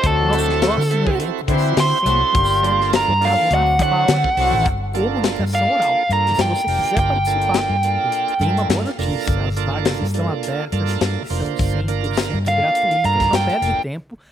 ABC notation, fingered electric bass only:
X:1
M:4/4
L:1/16
Q:"Swing 16ths" 1/4=104
K:Gdor
V:1 name="Fingered electric bass" clef=bass
D,,4- D,, D,2 z3 D,2 D, z C,, z | G,,,4- G,,, G,,2 z D,,2 D,2 D, z C,, A,,, | G,,,4- G,,, G,,2 z3 G,,2 G,, z F,,, z | G,,,4- G,,, G,,2 z3 G,,2 G,, z F,,, z |
G,,,4- G,,, G,,2 z3 G,,2 G,, z F,,, z | G,,,4- G,,, G,,2 z3 G,,2 G,, z F,,, z |]